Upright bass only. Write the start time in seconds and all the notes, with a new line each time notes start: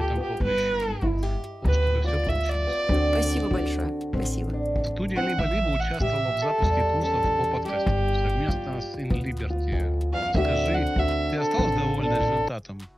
Already playing: D2
0.41 G1
1.02 G1
1.65 D2
2.89 D2
3.51 D2
4.14 A1
5.39 A1
6.00 A1
6.62 E2
7.86 G1
8.49 G1
9.11 D2
10.35 D2
10.96 D2
11.59 A1